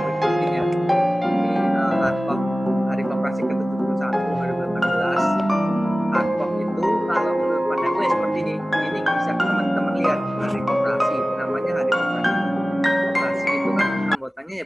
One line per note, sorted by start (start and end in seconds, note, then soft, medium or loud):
0.00 0.20 G#1 medium
0.00 0.22 C5 medium
0.00 0.20 G#5 medium
0.00 0.23 C6 loud
0.22 0.53 F3 medium
0.22 0.54 C4 medium
0.22 0.54 F4 medium
0.22 0.85 G#4 medium
0.22 0.85 F5 medium
0.22 0.89 G#5 loud
0.58 0.87 F3 medium
0.58 0.87 C4 medium
0.58 0.87 F4 medium
0.89 1.23 A#1 medium
0.89 1.21 G4 medium
0.89 1.21 C#5 medium
0.89 1.23 G5 loud
1.22 1.54 G3 medium
1.22 1.55 A#3 medium
1.22 1.55 C#4 medium
1.22 1.55 F4 medium
1.22 1.57 F5 medium
1.56 1.90 G3 soft
1.56 1.90 A#3 soft
1.56 1.90 C#4 medium
1.56 1.90 G4 medium
1.56 1.92 G5 medium
1.89 2.27 C2 medium
1.89 3.00 E4 medium
1.89 2.99 C5 medium
1.89 3.03 E5 medium
2.30 2.63 G3 medium
2.30 2.63 C4 medium
2.66 3.00 G3 medium
2.66 3.00 C4 medium
3.04 3.38 G3 medium
3.04 3.38 C4 medium
3.42 3.75 G3 medium
3.42 3.76 C4 medium
3.79 4.11 G3 soft
3.79 4.11 C4 medium
4.13 5.14 F2 medium
4.13 4.79 G#4 medium
4.13 4.79 F5 medium
4.13 4.82 G#5 medium
4.32 4.59 C3 soft
4.49 4.76 F3 soft
4.67 4.94 G#3 soft
4.82 5.11 C4 medium
4.82 5.15 F5 medium
4.82 5.17 F6 medium
5.02 5.18 F4 medium
5.16 6.14 G2 medium
5.16 5.48 E5 medium
5.16 5.48 A#5 medium
5.16 5.50 E6 medium
5.36 5.61 G3 soft
5.50 5.77 E3 soft
5.50 6.12 D5 medium
5.50 6.16 D6 medium
5.69 5.94 A#3 soft
5.84 6.10 E4 medium
6.01 6.17 A#3 soft
6.15 8.07 G#2 medium
6.15 6.78 C5 medium
6.15 6.79 G#5 medium
6.15 6.82 C6 medium
6.34 6.60 F3 soft
6.52 6.77 G#3 soft
6.68 6.93 C4 medium
6.83 7.10 F4 soft
6.83 7.13 A#4 medium
6.83 7.15 A#5 medium
7.01 7.26 G#4 soft
7.16 7.42 F4 medium
7.16 7.72 C5 medium
7.16 7.73 G#5 medium
7.16 7.76 C6 medium
7.35 7.58 C4 soft
7.50 7.74 F4 medium
7.65 7.89 G#4 medium
7.78 8.05 F4 soft
7.78 7.85 C#6 medium
7.86 7.94 C6 medium
7.95 8.12 C4 soft
7.95 8.03 A#5 medium
8.05 8.09 C6 medium
8.10 9.05 G#2 medium
8.10 8.71 C5 medium
8.10 8.71 G#5 medium
8.10 8.74 C6 medium
8.28 8.52 D#3 soft
8.43 8.68 G#3 medium
8.60 8.85 C4 soft
8.73 9.01 D#4 medium
8.73 9.05 G#5 medium
8.73 9.06 G#6 medium
8.92 9.08 G#4 medium
9.06 10.02 A#1 medium
9.06 9.38 G5 medium
9.06 9.38 C#6 medium
9.06 9.40 G6 medium
9.26 9.51 A#2 soft
9.40 9.67 G3 soft
9.40 10.01 F5 medium
9.40 10.04 F6 medium
9.59 9.83 C#4 medium
9.75 9.99 G4 medium
9.90 10.05 C#4 medium
10.04 11.90 C2 medium
10.04 10.66 D#5 medium
10.04 10.66 C6 medium
10.04 10.69 D#6 medium
10.23 10.48 C3 soft
10.38 10.63 G#3 medium
10.55 10.80 C4 medium
10.67 10.95 C5 medium
10.67 10.98 C#5 medium
10.67 11.00 C#6 medium
10.86 11.11 G#4 medium
11.00 11.27 C5 medium
11.00 11.90 D#5 medium
11.00 11.90 C6 medium
11.00 11.93 D#6 loud
11.17 11.41 G#4 medium
11.32 11.57 C5 medium
11.49 11.73 G#4 medium
11.64 11.88 C5 medium
11.81 11.95 C4 medium
11.92 13.75 A#1 medium
11.92 12.22 F5 medium
11.92 12.22 C#6 medium
11.92 12.24 F6 loud
12.10 12.34 A#2 soft
12.24 12.49 G3 medium
12.24 12.82 G5 medium
12.24 12.82 C#6 medium
12.24 12.84 G6 medium
12.42 12.65 C#4 medium
12.56 12.80 G4 medium
12.71 12.95 C#4 medium
12.84 13.10 C#5 medium
12.84 13.14 A#5 medium
12.84 13.14 G6 medium
12.84 13.15 A#6 loud
13.03 13.26 G4 medium
13.15 13.41 C#5 medium
13.15 13.45 C6 medium
13.15 13.47 C7 loud
13.34 13.58 G4 medium
13.47 13.73 C#4 medium
13.47 13.77 C#6 medium
13.47 13.79 C#7 loud
13.65 13.79 G3 medium
13.79 14.15 C2 medium
13.79 14.10 C6 medium
13.79 14.10 G6 medium
13.79 14.11 C7 loud
13.96 14.15 G2 medium
14.12 14.15 G#6 loud